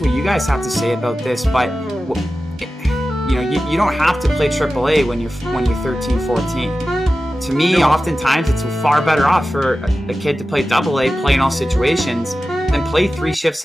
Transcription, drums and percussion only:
0.04 kick, ride
0.48 kick, ride
0.75 snare, ride
1.19 snare, ride
1.44 kick, ride
1.89 ride
2.15 snare, ride
2.59 snare, ride
2.85 kick, snare, ride
3.29 kick, ride
3.55 snare, ride
3.99 ride
4.25 kick, ride
4.70 ride
4.95 snare, ride
5.40 snare, ride
5.65 kick, snare, ride
6.10 kick, snare, ride
6.36 snare, ride
6.80 ride
7.06 kick, ride
7.51 ride
7.76 snare, ride
8.22 ride
8.47 kick, ride
8.92 snare, ride
9.17 snare, ride
9.62 ride
9.87 kick, snare
10.12 snare
10.59 snare
10.82 snare
11.06 snare
11.27 kick, ride
11.72 kick, ride
11.97 snare, ride
12.42 ride
12.68 kick, ride
13.13 ride

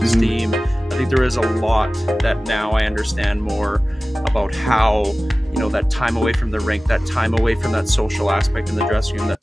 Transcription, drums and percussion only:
0.01 shaker
0.13 finger snap, kick, shaker
0.39 open hi-hat, low conga, shaker
0.53 low woodblock, shaker
0.65 kick, shaker
0.91 open hi-hat, shaker
1.05 low conga, shaker
1.17 finger snap, kick, low woodblock, shaker
1.42 open hi-hat, shaker
1.56 shaker
1.68 kick, shaker
1.82 low woodblock
1.94 open hi-hat, shaker
2.08 shaker
2.20 finger snap, kick, shaker
2.46 open hi-hat, low woodblock, shaker
2.60 shaker
2.72 kick, shaker
2.98 open hi-hat, low woodblock, shaker
3.12 low conga, shaker
3.23 finger snap, kick, shaker
3.49 open hi-hat, low conga, shaker
3.63 low woodblock, shaker
3.75 kick, shaker
4.01 open hi-hat, shaker
4.15 shaker
4.27 finger snap, kick, low woodblock, shaker
4.53 open hi-hat, low conga, shaker
4.67 shaker
4.79 kick, shaker
4.93 low woodblock
5.04 open hi-hat, shaker
5.18 low conga, shaker
5.30 finger snap, kick, shaker
5.56 open hi-hat, low woodblock, shaker
5.70 shaker
5.82 kick, shaker
6.08 open hi-hat, shaker
6.22 low woodblock, shaker
6.34 finger snap, kick, shaker
6.60 open hi-hat, shaker
6.74 shaker
6.86 kick, low woodblock, shaker
7.11 open hi-hat, shaker
7.25 low conga, shaker
7.37 finger snap, kick, shaker
7.51 low woodblock
7.63 open hi-hat, low conga, shaker
7.77 shaker
7.89 kick, shaker
8.15 open hi-hat, low woodblock, shaker
8.29 shaker
8.41 finger snap, kick, shaker
8.67 open hi-hat, low conga, shaker
8.81 low woodblock, shaker
8.92 kick, shaker
9.18 open hi-hat, shaker

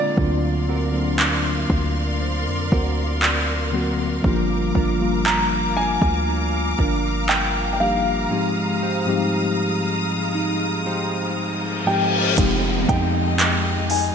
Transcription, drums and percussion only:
0.17 kick
1.19 clap
1.70 kick
2.72 kick
3.22 clap
4.24 kick
4.75 kick
5.26 clap
6.02 kick
6.79 kick
7.29 clap
12.38 kick, closed hi-hat
12.89 kick, closed hi-hat
13.39 clap, closed hi-hat
13.90 open hi-hat

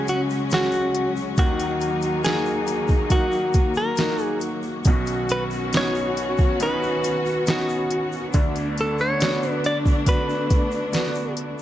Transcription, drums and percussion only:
0.07 closed hi-hat, shaker
0.30 shaker
0.50 snare, closed hi-hat, shaker
0.72 shaker
0.95 closed hi-hat
1.17 shaker
1.37 kick, closed hi-hat, shaker
1.60 closed hi-hat, shaker
1.81 closed hi-hat, shaker
2.01 closed hi-hat, shaker
2.24 snare, closed hi-hat, shaker
2.46 shaker
2.67 closed hi-hat, shaker
2.88 kick, shaker
3.10 kick, closed hi-hat, shaker
3.32 shaker
3.53 kick, closed hi-hat, shaker
3.75 shaker
3.96 snare, closed hi-hat, shaker
4.18 shaker
4.40 closed hi-hat, shaker
4.63 shaker
4.84 kick, closed hi-hat, shaker
5.06 closed hi-hat, shaker
5.29 closed hi-hat, shaker
5.51 shaker
5.73 snare, closed hi-hat, shaker
5.95 shaker
6.17 closed hi-hat, shaker
6.38 kick, shaker
6.60 closed hi-hat, shaker
6.83 shaker
7.04 closed hi-hat, shaker
7.26 shaker
7.46 snare, closed hi-hat, shaker
7.69 shaker
7.91 closed hi-hat
8.12 shaker
8.33 kick, closed hi-hat, shaker
8.56 closed hi-hat, shaker
8.78 closed hi-hat, shaker
8.99 shaker
9.21 snare, closed hi-hat, shaker
9.43 shaker
9.64 closed hi-hat, shaker
9.86 kick, shaker
10.06 kick, closed hi-hat, shaker
10.29 shaker
10.50 kick, closed hi-hat, shaker
10.72 shaker
10.93 snare, closed hi-hat, shaker
11.15 shaker
11.37 closed hi-hat
11.59 shaker

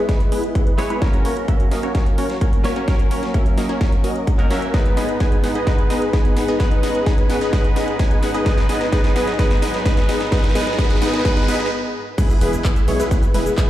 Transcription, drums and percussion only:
0.09 kick, snare, closed hi-hat
0.20 closed hi-hat
0.32 open hi-hat
0.44 closed hi-hat
0.55 kick, closed hi-hat
0.67 closed hi-hat
0.78 snare, open hi-hat
0.90 closed hi-hat
1.02 kick, snare, closed hi-hat
1.13 closed hi-hat
1.25 open hi-hat
1.37 closed hi-hat
1.48 kick, closed hi-hat
1.60 closed hi-hat
1.71 snare, open hi-hat
1.83 closed hi-hat
1.95 kick, snare, closed hi-hat
2.06 closed hi-hat
2.18 open hi-hat
2.30 snare, closed hi-hat
2.41 kick, closed hi-hat
2.53 closed hi-hat
2.64 snare, open hi-hat
2.76 closed hi-hat
2.88 kick, snare, closed hi-hat
2.99 closed hi-hat
3.11 open hi-hat
3.23 snare, closed hi-hat
3.34 kick, closed hi-hat
3.46 closed hi-hat
3.58 snare, open hi-hat
3.69 closed hi-hat
3.81 kick, snare, closed hi-hat
3.92 closed hi-hat
4.04 open hi-hat
4.16 closed hi-hat
4.27 kick, closed hi-hat
4.39 closed hi-hat
4.50 snare, open hi-hat
4.62 closed hi-hat
4.74 kick, snare, closed hi-hat
4.86 closed hi-hat
4.97 snare, open hi-hat
5.09 closed hi-hat
5.20 kick, snare, closed hi-hat
5.32 closed hi-hat
5.44 snare, open hi-hat
5.55 closed hi-hat
5.67 kick, snare, closed hi-hat
5.79 closed hi-hat
5.90 snare, open hi-hat
6.02 closed hi-hat
6.13 kick, snare, closed hi-hat
6.25 closed hi-hat
6.37 snare, open hi-hat
6.48 closed hi-hat
6.60 kick, snare, closed hi-hat
6.71 closed hi-hat
6.83 snare, open hi-hat
6.95 closed hi-hat
7.06 kick, snare, closed hi-hat
7.18 closed hi-hat
7.30 snare, open hi-hat
7.41 closed hi-hat
7.53 kick, snare, closed hi-hat
7.65 closed hi-hat
7.76 snare, open hi-hat
7.88 closed hi-hat
7.99 kick, snare, closed hi-hat
8.11 closed hi-hat
8.23 snare, open hi-hat
8.34 closed hi-hat
8.46 kick, snare, closed hi-hat
8.58 snare, closed hi-hat
8.69 snare, open hi-hat
8.81 snare, closed hi-hat
8.92 kick, snare, closed hi-hat
9.04 snare, closed hi-hat
9.16 snare, open hi-hat
9.27 snare, closed hi-hat
9.39 kick, snare, closed hi-hat
9.51 snare, closed hi-hat
9.62 snare, open hi-hat
9.74 snare, closed hi-hat
9.86 kick, snare, closed hi-hat
9.97 snare, closed hi-hat
10.09 snare, open hi-hat
10.20 snare, closed hi-hat
10.32 kick, snare, closed hi-hat
10.38 snare
10.44 snare, closed hi-hat
10.49 snare
10.55 snare, open hi-hat
10.61 snare
10.67 snare, closed hi-hat
10.73 snare
10.79 kick, snare, closed hi-hat
10.84 snare
10.90 snare, closed hi-hat
10.96 snare
11.02 snare, open hi-hat
11.08 snare
11.13 snare, closed hi-hat
11.19 snare
11.25 kick, snare, closed hi-hat
11.31 snare
11.37 snare, closed hi-hat
11.43 snare
11.48 snare, open hi-hat
11.54 snare
11.60 snare, closed hi-hat
11.66 snare
12.18 kick, closed hi-hat, crash, cabasa
12.30 closed hi-hat, cabasa
12.41 open hi-hat, ride
12.53 closed hi-hat, cabasa
12.65 kick, clap, closed hi-hat, cabasa
12.76 closed hi-hat, cabasa
12.88 open hi-hat, ride
12.99 closed hi-hat, cabasa
13.11 kick, closed hi-hat, cabasa
13.23 closed hi-hat, cabasa
13.34 open hi-hat, ride
13.46 closed hi-hat, cabasa
13.58 kick, clap, closed hi-hat, cabasa

